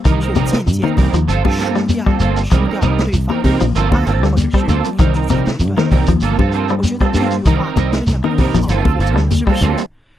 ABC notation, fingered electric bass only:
X:1
M:4/4
L:1/16
Q:1/4=97
K:Cdor
V:1 name="Fingered electric bass" clef=bass
C,,2 B,,, z G,, z C,, E,, G,,, G,,4- G,, G,,,2 | C,, z C,,2 C,, z C, B,,, G,,, D,, G,,, D,,2 z D,, z | C,,2 B,,, z G,, z C,, E,, G,,, G,,4- G,, G,,2 | C,, z C,,2 C,, z C, B,,, G,,, D,, G,,, D,,2 z D,, z |]